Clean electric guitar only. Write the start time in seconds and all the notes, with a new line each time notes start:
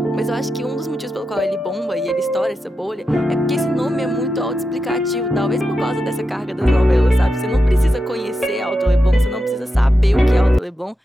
0.05 A4
1.37 D5
2.08 C5
3.13 F4
3.56 E4
4.89 F4
5.61 G4
5.78 A4
6.68 F#4
7.10 A4
8.43 C#5
9.13 B4
10.19 F#4